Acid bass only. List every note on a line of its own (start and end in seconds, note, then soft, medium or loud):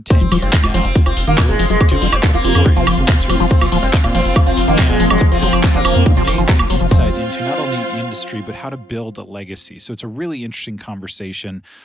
0.21 0.27 F3 medium
0.32 0.38 F3 loud
0.53 0.57 D#3 medium
0.64 0.67 F4 medium
0.74 0.80 F3 medium
0.95 1.02 F4 medium
1.06 1.12 F4 medium
1.27 1.36 D#3 medium
1.38 1.42 D#3 medium
1.59 1.65 F3 medium
1.70 1.76 F#3 medium
1.91 1.97 F4 medium
2.02 2.08 F#3 medium
2.23 2.27 D#3 medium
2.34 2.37 F3 medium
2.44 2.67 F3 medium
2.66 2.72 F4 loud
2.76 2.99 F3 loud
2.98 3.04 G#3 medium
3.08 3.12 D#3 medium
3.30 3.36 F3 medium
3.40 3.46 F3 loud
3.61 3.68 F3 medium
3.72 3.78 F3 loud
3.93 3.97 D#3 medium
4.04 4.08 F4 medium
4.15 4.21 F3 medium
4.36 4.42 F4 medium
4.47 4.53 F4 medium
4.68 4.77 D#3 medium
4.78 4.82 D#3 medium
5.00 5.06 F3 medium
5.10 5.16 F#3 medium
5.32 5.38 F4 medium
5.42 5.48 F#3 medium
5.64 5.67 D#3 medium
5.74 5.78 F3 medium
5.85 6.08 F3 medium
6.06 6.12 F4 loud
6.17 6.23 F3 loud
6.38 6.44 F3 medium
6.49 6.55 F#3 medium
6.70 6.76 F#3 medium
6.81 6.87 F3 medium
6.91 7.11 F3 medium